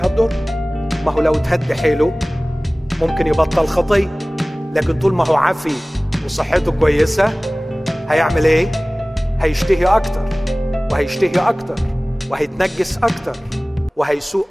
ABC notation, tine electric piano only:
X:1
M:4/4
L:1/16
Q:"Swing 16ths" 1/4=69
K:Aphr
V:1 name="Tine electric piano"
[D,B,G]3 [D,B,G] z8 z2 [D,B,G]2 | [D,B,G]3 [D,B,G] z8 z2 [D,B,A]2 | [C,A,G]3 [C,A,G] z8 z2 [C,A,G]2 | [C,A,G]3 [C,A,G] z8 z2 [C,A,G]2 |]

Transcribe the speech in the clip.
هتضر. ما هو لو تهد حيله ممكن يبطل خطيه لكن طول ما هو عافي وصحته كويسة هيعمل إيه؟ هيشتهي أكتر وهيشتهي أكتر وهيتنجس أكتر وهيسوء